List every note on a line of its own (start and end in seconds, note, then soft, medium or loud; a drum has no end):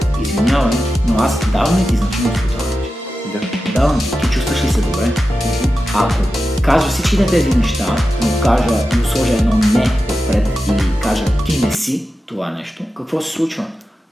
0.00 0.30 D2 loud
0.00 0.67 C4 medium
0.00 2.04 D4 medium
0.00 0.12 F4 medium
0.00 1.64 F4 medium
0.00 0.67 G4 medium
0.00 0.12 A4 medium
0.00 0.12 C5 medium
0.00 1.64 C5 medium
0.00 0.68 D5 medium
0.00 0.12 D5 medium
0.00 0.12 F5 loud
0.00 2.57 D6 medium
0.00 kick loud
0.00 closed hi-hat medium
0.00 ride medium
0.14 closed hi-hat soft
0.14 ride soft
0.14 high woodblock medium
0.25 open hi-hat loud
0.25 ride medium
0.37 0.44 D2 medium
0.37 0.69 F4 medium
0.37 0.69 A4 medium
0.37 0.69 C5 medium
0.37 0.69 D5 medium
0.37 0.69 E5 loud
0.37 closed hi-hat soft
0.48 1.66 E6 medium
0.48 kick loud
0.48 snare loud
0.48 clap loud
0.48 closed hi-hat medium
0.48 ride medium
0.61 snare soft
0.61 closed hi-hat soft
0.72 1.00 D2 medium
0.72 1.05 F4 medium
0.72 1.05 A4 medium
0.72 1.66 A4 medium
0.72 1.05 C5 medium
0.72 1.05 D5 medium
0.72 1.05 F5 loud
0.72 open hi-hat loud
0.72 ride medium
0.84 snare medium
0.95 kick loud
0.95 closed hi-hat medium
0.95 ride medium
1.08 1.36 D2 medium
1.08 1.17 F4 medium
1.08 1.17 A4 medium
1.08 1.17 C5 medium
1.08 1.17 D5 medium
1.08 1.17 F5 medium
1.08 closed hi-hat medium
1.08 ride soft
1.19 open hi-hat loud
1.19 ride medium
1.19 high woodblock medium
1.31 closed hi-hat soft
1.42 kick loud
1.42 snare loud
1.42 clap loud
1.42 closed hi-hat medium
1.42 ride medium
1.55 1.83 A#1 medium
1.55 1.86 F4 loud
1.55 1.86 A4 medium
1.55 1.86 A#4 medium
1.55 1.86 D5 medium
1.55 1.86 F5 loud
1.66 2.83 A#3 medium
1.66 2.58 A#3 medium
1.66 2.58 A5 medium
1.66 open hi-hat loud
1.66 ride medium
1.78 open hi-hat medium
1.89 2.18 A#1 loud
1.89 2.00 F4 medium
1.89 2.00 A4 medium
1.89 2.00 A#4 medium
1.89 2.00 D5 medium
1.89 2.00 F5 loud
1.89 kick loud
1.89 closed hi-hat medium
1.89 ride medium
2.01 snare soft
2.01 closed hi-hat soft
2.01 high woodblock medium
2.08 2.83 C6 medium
2.12 snare loud
2.12 clap soft
2.12 open hi-hat loud
2.12 ride medium
2.25 2.61 A#1 medium
2.25 2.57 F4 loud
2.25 2.57 A4 medium
2.25 2.57 A#4 medium
2.25 2.57 D5 medium
2.25 2.57 F5 loud
2.25 snare soft
2.25 closed hi-hat soft
2.36 kick loud
2.36 clap loud
2.36 closed hi-hat medium
2.36 ride medium
2.49 snare soft
2.49 closed hi-hat soft
2.59 2.83 C2 medium
2.59 2.83 E4 loud
2.59 2.83 G4 medium
2.59 3.75 A#4 medium
2.59 2.83 A#4 medium
2.59 2.83 C5 medium
2.59 3.75 E5 medium
2.59 2.83 E5 loud
2.59 3.75 C6 medium
2.59 open hi-hat loud
2.59 ride medium
2.72 closed hi-hat soft
2.72 ride soft
3.42 snare medium
3.53 snare medium
3.66 snare medium
3.76 4.05 D2 loud
3.76 3.87 F4 medium
3.76 5.39 F4 medium
3.76 3.87 A4 medium
3.76 3.87 C5 medium
3.76 5.39 C5 medium
3.76 3.87 D5 medium
3.76 3.87 F5 loud
3.76 6.32 D6 medium
3.76 kick loud
3.76 closed hi-hat medium
3.76 ride medium
3.76 crash loud
3.89 closed hi-hat soft
3.89 ride soft
3.89 high woodblock medium
4.00 open hi-hat loud
4.00 ride medium
4.12 4.19 D2 medium
4.12 4.44 F4 loud
4.12 4.44 A4 medium
4.12 4.44 C5 medium
4.12 4.44 D5 medium
4.12 4.44 E5 loud
4.12 closed hi-hat soft
4.23 kick loud
4.23 snare loud
4.23 clap loud
4.23 closed hi-hat medium
4.23 ride medium
4.36 snare soft
4.36 closed hi-hat soft
4.47 4.75 D2 medium
4.47 4.80 F4 medium
4.47 4.80 A4 medium
4.47 4.80 C5 medium
4.47 4.80 D5 medium
4.47 4.80 F5 loud
4.47 open hi-hat loud
4.47 ride medium
4.60 snare medium
4.70 kick loud
4.70 closed hi-hat medium
4.70 ride medium
4.83 5.11 D2 medium
4.83 4.92 F4 medium
4.83 4.92 A4 medium
4.83 4.92 C5 medium
4.83 4.92 D5 medium
4.83 4.92 F5 medium
4.83 closed hi-hat medium
4.83 ride soft
4.94 open hi-hat loud
4.94 ride medium
4.94 high woodblock medium
5.06 closed hi-hat soft
5.17 kick loud
5.17 snare loud
5.17 clap loud
5.17 closed hi-hat medium
5.17 ride medium
5.30 5.58 A#1 medium
5.30 5.61 F4 medium
5.30 5.61 A4 medium
5.30 5.61 A#4 medium
5.30 5.61 D5 medium
5.30 5.61 F5 loud
5.40 6.33 A#3 medium
5.40 6.33 A5 medium
5.40 open hi-hat loud
5.40 ride medium
5.53 open hi-hat medium
5.64 5.92 A#1 loud
5.64 5.75 F4 medium
5.64 5.75 A4 medium
5.64 5.75 A#4 medium
5.64 5.75 D5 medium
5.64 5.75 F5 loud
5.64 kick loud
5.64 closed hi-hat medium
5.64 ride medium
5.76 snare soft
5.76 closed hi-hat soft
5.76 high woodblock medium
5.87 clap medium
5.87 open hi-hat loud
5.87 ride medium
6.00 6.36 A#1 medium
6.00 6.32 F4 loud
6.00 6.32 A4 medium
6.00 6.32 A#4 medium
6.00 6.32 D5 medium
6.00 6.32 F5 loud
6.00 closed hi-hat soft
6.11 kick loud
6.11 snare loud
6.11 clap loud
6.11 closed hi-hat medium
6.11 ride medium
6.23 closed hi-hat soft
6.23 ride soft
6.34 6.63 C2 medium
6.34 6.67 E4 medium
6.34 6.67 G4 medium
6.34 6.67 A#4 medium
6.34 9.13 C5 medium
6.34 6.67 C5 medium
6.34 6.67 E5 loud
6.34 7.50 A#5 medium
6.34 7.50 E6 medium
6.34 open hi-hat loud
6.34 ride medium
6.58 kick loud
6.58 closed hi-hat medium
6.58 ride medium
6.70 6.98 C2 loud
6.70 6.79 E4 medium
6.70 6.79 G4 medium
6.70 6.79 A#4 medium
6.70 6.79 C5 medium
6.70 6.79 E5 medium
6.70 closed hi-hat medium
6.81 open hi-hat loud
6.81 ride medium
6.81 high woodblock medium
6.94 closed hi-hat soft
7.04 kick loud
7.04 snare loud
7.04 clap loud
7.04 closed hi-hat medium
7.04 ride medium
7.17 7.45 C2 medium
7.17 7.49 E4 medium
7.17 7.49 G4 medium
7.17 7.49 A#4 medium
7.17 7.49 C5 medium
7.17 7.49 E5 loud
7.28 open hi-hat loud
7.28 ride medium
7.28 high woodblock medium
7.41 closed hi-hat medium
7.51 7.80 D2 loud
7.51 7.62 F4 loud
7.51 9.14 F4 medium
7.51 7.62 A4 medium
7.51 7.62 C5 medium
7.51 7.62 D5 medium
7.51 7.62 F5 loud
7.51 10.07 D6 medium
7.51 kick loud
7.51 closed hi-hat medium
7.51 ride medium
7.64 closed hi-hat soft
7.64 ride soft
7.64 high woodblock medium
7.75 open hi-hat loud
7.75 ride medium
7.87 7.94 D2 medium
7.87 8.19 F4 loud
7.87 8.19 A4 medium
7.87 8.19 C5 medium
7.87 8.19 D5 medium
7.87 8.19 E5 loud
7.87 closed hi-hat soft
7.98 kick loud
7.98 snare loud
7.98 clap loud
7.98 closed hi-hat medium
7.98 ride medium
8.11 snare soft
8.11 closed hi-hat soft
8.22 8.50 D2 medium
8.22 8.55 F4 medium
8.22 8.55 A4 medium
8.22 8.55 C5 medium
8.22 8.55 D5 medium
8.22 8.55 F5 loud
8.22 open hi-hat loud
8.22 ride medium
8.34 snare medium
8.45 kick loud
8.45 closed hi-hat medium
8.45 ride loud
8.57 8.86 D2 medium
8.57 8.67 F4 medium
8.57 8.67 A4 medium
8.57 8.67 C5 medium
8.57 8.67 D5 medium
8.57 8.67 F5 medium
8.57 closed hi-hat medium
8.57 ride soft
8.69 open hi-hat loud
8.69 ride medium
8.69 high woodblock medium
8.81 closed hi-hat soft
8.92 kick loud
8.92 snare loud
8.92 clap loud
8.92 closed hi-hat medium
8.92 ride medium
9.05 9.32 A#1 medium
9.05 9.36 F4 medium
9.05 9.36 A4 medium
9.05 9.36 A#4 medium
9.05 9.36 D5 medium
9.05 9.36 F5 loud
9.15 11.24 D5 medium
9.15 10.08 A5 medium
9.15 open hi-hat loud
9.15 ride medium
9.28 open hi-hat medium
9.39 9.67 A#1 loud
9.39 9.50 F4 medium
9.39 9.50 A4 medium
9.39 9.50 A#4 medium
9.39 9.50 D5 medium
9.39 9.50 F5 loud
9.39 kick loud
9.39 closed hi-hat medium
9.39 ride medium
9.52 snare soft
9.52 closed hi-hat soft
9.52 high woodblock medium
9.62 clap medium
9.62 open hi-hat loud
9.62 ride medium
9.75 10.11 A#1 medium
9.75 10.07 F4 loud
9.75 10.07 A4 medium
9.75 10.07 A#4 medium
9.75 10.07 D5 medium
9.75 10.07 F5 loud
9.75 closed hi-hat soft
9.86 kick loud
9.86 snare loud
9.86 clap loud
9.86 closed hi-hat medium
9.86 ride medium
9.98 closed hi-hat soft
9.98 ride soft
10.09 10.38 C2 medium
10.09 10.42 E4 medium
10.09 10.42 G4 medium
10.09 10.42 A#4 medium
10.09 10.42 C5 medium
10.09 11.25 E5 medium
10.09 10.42 E5 loud
10.09 11.25 C6 medium
10.09 open hi-hat loud
10.09 ride medium
10.32 kick loud
10.32 closed hi-hat medium
10.32 ride medium
10.45 10.94 C2 loud
10.45 10.55 E4 medium
10.45 10.55 G4 medium
10.45 10.55 A#4 medium
10.45 10.55 C5 medium
10.45 10.55 E5 medium
10.45 closed hi-hat medium
10.56 open hi-hat loud
10.56 ride medium
10.56 high woodblock medium
10.69 10.78 E4 loud
10.69 10.78 G4 medium
10.69 10.78 A#4 medium
10.69 10.78 C5 medium
10.69 10.78 E5 loud
10.69 closed hi-hat soft
10.80 11.24 E4 medium
10.80 11.24 G4 medium
10.80 11.24 A#4 medium
10.80 11.24 C5 medium
10.80 11.24 A5 loud
10.80 kick loud
10.80 snare loud
10.80 clap loud
10.80 closed hi-hat medium
10.80 ride medium
10.92 11.20 G1 medium
11.03 open hi-hat loud
11.03 ride medium
11.03 high woodblock medium
11.16 closed hi-hat medium
11.26 11.55 D2 loud
11.26 11.75 F4 medium
11.26 11.37 F4 medium
11.26 11.37 A4 medium
11.26 11.37 C5 medium
11.26 11.75 C5 medium
11.26 11.37 D5 medium
11.26 11.37 F5 loud
11.26 11.75 D6 medium
11.26 kick loud
11.26 closed hi-hat medium
11.26 ride medium
11.39 closed hi-hat soft
11.39 ride soft
11.39 high woodblock medium
11.49 open hi-hat loud
11.49 ride medium
11.62 11.69 D2 medium
11.62 11.75 F4 loud
11.62 11.75 A4 medium
11.62 11.75 C5 medium
11.62 11.75 D5 medium
11.62 11.75 E5 loud
11.62 closed hi-hat soft